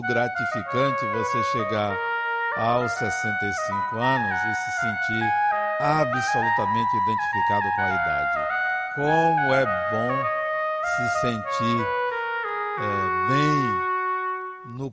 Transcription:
X:1
M:3/4
L:1/16
Q:1/4=99
K:Ebm
V:1 name="Oboe"
g2 f e d3 c d2 e2 | B4 =d e f g4 e | c'2 b a g3 f g2 a2 | e4 =g a b c'4 a |
[K:F#] a2 g f e3 d f3 z | g2 f e d3 c d4 | e2 d2 c2 B2 A2 G2 | F8- F2 z2 |]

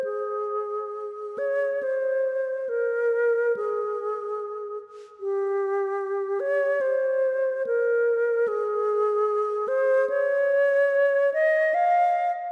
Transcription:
X:1
M:3/4
L:1/8
Q:1/4=72
K:Ab
V:1 name="Alto flute"
A3 d c2 | B2 A3 z | G3 d c2 | B2 A3 c |
d3 e f z |]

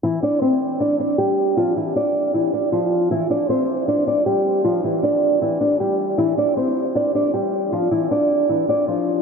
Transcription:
X:1
M:4/4
L:1/8
Q:1/4=156
K:Gdor
V:1 name="Nylon-string guitar"
[E,E] [Dd] [Cc]2 [Dd] [Dd] [G,G]2 | [F,F] [E,E] [Dd]2 [E,E] [Dd] [F,F]2 | [E,E] [Dd] [Cc]2 [Dd] [Dd] [G,G]2 | [F,F] [E,E] [Dd]2 [E,E] [Dd] [G,G]2 |
[E,E] [Dd] [Cc]2 [Dd] [Dd] [G,G]2 | [F,F] [E,E] [Dd]2 [E,E] [Dd] [F,F]2 |]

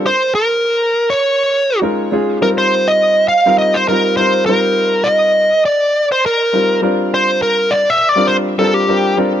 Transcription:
X:1
M:4/4
L:1/16
Q:"Swing 16ths" 1/4=102
K:Cdor
V:1 name="Lead electric guitar"
c2 B4- B _d4- d z4 | B c2 e3 f2 e c B2 c2 B2- | B2 e4 d3 c B4 z2 | c2 B2 (3d2 =e2 d2 c2 A G3 z2 |]
V:2 name="Grand piano"
z12 [_A,_DEFB]2 [A,DEF_A]2 | [G,CEFB]6 z [G,CEFB]2 z [G,CEFB]2 [G,CEFB]2 [G,CEFc]2- | [G,CEFc]4- [G,CEFc] z6 z [G,CEFB]2 [G,CDFB]2- | [G,CDFB]4- [G,CDFB] z2 [G,CDFB]2 z [G,CDFB]2 [G,CDFB]2 [G,CDFB]2 |]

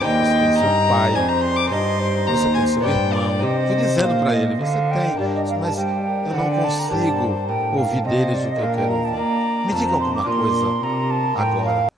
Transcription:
X:1
M:3/4
L:1/16
Q:1/4=107
K:Cm
V:1 name="Flute"
e8 c4 | e2 c6 d4 | e4 f2 e2 f2 g2 | [K:Gm] d e f a g4 ^f g a b |
a4 g2 f2 e2 d e | f g b a b4 a b c' d' | c'4 b2 a2 g2 f2 |]
V:2 name="Violin"
g4 b4 a b c' d' | c'4 b2 a2 g2 d2 | c8 z4 | [K:Gm] B4 c2 B2 d4 |
c4 B4 c4 | B4 d4 c4 | B12 |]
V:3 name="Lute"
[CEc]8 [CDA]4 | [CEG]8 [=B,DG]4 | [CEG]12 | [K:Gm] [B,DG]8 [CDA]4 |
[B,DG]12 | [B,DF]8 [CEF]4 | [B,DF]12 |]
V:4 name="Lute" clef=bass
E,,4 G,,4 F,,4 | G,,4 E,,4 G,,4 | C,4 B,,4 D,4 | [K:Gm] G,,4 G,4 D,4 |
G,,4 A,,4 C,4 | B,,4 B,4 F,,4 | B,,4 C,4 A,,4 |]
V:5 name="Cello" clef=bass
E,,4 G,,4 F,,4 | G,,4 E,,4 G,,4 | C,4 B,,4 D,4 | [K:Gm] G,,4 G,4 D,4 |
G,,4 A,,4 C,4 | B,,4 B,4 F,,4 | B,,4 C,4 A,,4 |]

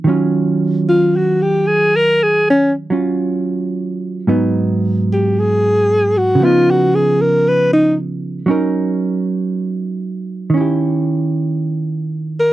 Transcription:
X:1
M:4/4
L:1/16
Q:"Swing" 1/4=58
K:D#m
V:1 name="Alto saxophone"
z3 E F =G ^G A G C z6 | z3 =G ^G3 F E F G A B D z2 | z12 z3 A |]
V:2 name="Hollow-body jazz guitar"
[D,F,CE]8- [D,F,CE]2 [F,CE]6 | [G,,F,B,D]8 [C,E,B,D]8 | [F,CDA]8 [D,C=E=G]8 |]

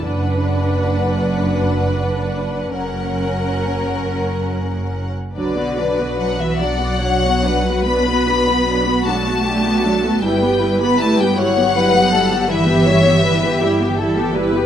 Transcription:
X:1
M:12/8
L:1/16
Q:3/8=49
K:Bm
V:1 name="Violin section"
f12 f8- f3 z | d4 f e f6 b6 a6 | g3 b a g f6 e8- e2 z2 |]
V:2 name="Violin section"
B12 ^A8- A3 z | B6 d2 c2 B8 F2 G2 A2 | B6 c2 B2 A2 B2 c2 B2 G2 A2 B2 |]
V:3 name="Viola section"
D12 C8- C3 z | [F,D] [B,F] [F,D] [B,F] [F,D] [B,F] [F,D] [B,F] [F,D] [B,F] [F,D] [B,F] [F,D] [B,F] [F,D] [B,F] [F,D] [B,F] [F,D] [B,F] [F,D] [B,F] [F,D] [B,F] | [G,E] [B,G] [G,E] [B,G] [G,E] [B,G] [G,E] [B,G] [G,E] [B,G] [G,E] [B,G] [G,E] [B,G] [G,E] [B,G] [G,E] [B,G] [G,E] [B,G] [G,E] [B,G] [G,E] [B,G] |]
V:4 name="Cello section" clef=bass
F,,12 F,,8- F,,3 z | D,4 F, E, F,6 B,6 A,6 | G,3 B, A, G, F,6 E,8- E,2 z2 |]
V:5 name="Double bass section" clef=bass
F,,,12 F,,,8- F,,,3 z | B,,,24 | G,,,24 |]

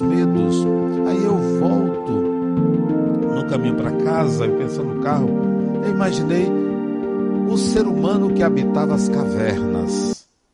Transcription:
X:1
M:4/4
L:1/16
Q:1/4=94
K:Gm
V:1 name="Ambient pad"
[F,CA]16 | [E,B,G]16 | [G,DB]16 | [G,DB]16 |]
V:2 name="Handpan"
C A2 C A C A C A2 C2 A C A C | B, B2 B, B B, G E G2 B,2 G B, G C | B, B2 B, B B, G D G2 B,2 G B, G C | B,2 G D G B, B2 B, B B, G B,2 G B, |]
V:3 name="Handpan" clef=bass
F,2 F6 F,2 z6 | E,2 E6 E,2 z6 | G,2 G,6 G,2 z6 | G,4 G,4 G,8 |]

